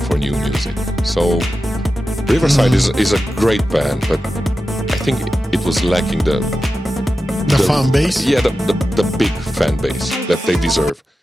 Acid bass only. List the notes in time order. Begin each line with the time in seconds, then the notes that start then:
0.01 A#3
0.11 A3
0.22 A3
0.33 A3
0.44 A#3
0.55 A3
0.66 A#3
0.77 A3
0.88 A3
0.98 A3
1.09 A#3
1.20 A3
1.31 A#3
1.42 A3
1.53 A3
1.64 A3
1.74 A#3
1.85 A3
1.96 A#3
2.07 A3
2.18 A3
2.29 A3
2.40 A#3
2.51 A3
2.61 A#3
2.72 A3
2.83 A3
2.94 C4
3.05 A3
3.16 A#3
3.27 A3
3.37 A3
3.48 A3
3.59 A3
3.70 A#3
3.81 A3
3.92 A3
4.03 A3
4.14 A#3
4.24 A3
4.35 A#3
4.46 A3
4.57 A3
4.68 A3
4.79 A#3
4.90 A3
5.01 A#3
5.11 A3
5.22 A3
5.33 A3
5.44 A#3
5.55 A3
5.66 A#3
5.77 A3
5.88 A3
5.98 A3
6.09 A#3
6.20 A3
6.31 A#3
6.42 A3
6.53 A3
6.64 A3
6.74 A#3
6.85 A3
6.96 A#3
7.07 A3
7.18 A3
7.29 A3
7.40 A#3
7.51 A3
7.61 A#3
7.72 A3
7.83 A3
7.94 A3
8.05 A#3
8.16 A3
8.27 A#3
8.37 A3
8.48 A3
8.59 A3
8.70 A#3
8.81 A3
8.92 A#3
9.03 A3
9.14 A3
9.24 A3
9.35 A#3
9.46 A3
9.57 A#3
9.68 A3
9.79 A3
9.90 A3
10.00 A3
10.11 C4
10.22 G3
10.33 A#3
10.44 A3
10.55 A3
10.66 A#3
10.77 A3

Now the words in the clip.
for new music. So Riverside is is a great band, but I think it was lacking the The fan base? Yeah, the, the the big fan base that they deserve.